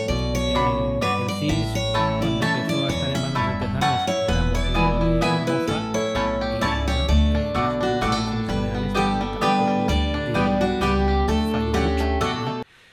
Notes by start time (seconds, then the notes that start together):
0.08 B1 B2 D5
0.35 C#5
0.55 C#3 D4 F#4 C#5 B5
1.01 G2 D4 F#4 B4 C#5 B5
1.28 D5
1.48 A1 A2 E5
1.75 C#5
1.94 E3 A3 C#4 E4 C#5 A5
2.21 C#4 E4 D5
2.41 E3 A3 C#4 E4 C#5 E5 A5
2.68 C#4 E4 D5
2.89 E1 E2 E3 C#5
3.15 C#4 E5
3.35 G2 A3 E4 C#5 A5
3.62 A3
3.81 F#2 A3 C#4 E4 C#5 F#5 A5
4.07 E4 C#5
4.28 E1 E2 B3 B4
4.54 E4 D5
4.74 E3 G#3 B3 E4 B4 G#5
5.01 B3 E4
5.21 E3 G#3 B3 E4 B4 E5 G#5
5.47 B3 E4 B4
5.67 A1 A2 C#4 A4
5.94 E4 C#5
6.15 B1 B2 A3 C#4 E4 C#5 A5
6.41 G4
6.61 C#2 C#3 A3 E4 C#5 D5 A5
6.88 G4 C#5
7.08 D2 D3 A3 D5
7.35 D4
7.54 B1 B2 A3 D4 F#4 D5 F#5
7.81 D4 F#4
8.01 A1 A2 G3 A3 F#4 A4 D5 F#5
8.12 A3
8.27 D4
8.48 G1 G2 G3 B4
8.75 B3
8.94 D3 G3 B3 G4 A4 D5 G5
9.20 G3 B3 G4
9.41 D3 G3 B3 D4 G4 B4 D5 G5
9.68 G3
9.88 D2 D3 G3 D5
10.14 D4
10.34 B1 D3 G3 B3 G4 D5 G5
10.61 D4 F#4
10.80 C#2 G3 B3 G4 D5 G5
11.08 G4
11.27 D2 D3 A3 A4
11.54 D4
11.74 A3 C#4 F#4 G4 D5 F#5
12.00 A3
12.21 B2 A3 D4 F#4 A4 D5 F#5
12.47 A3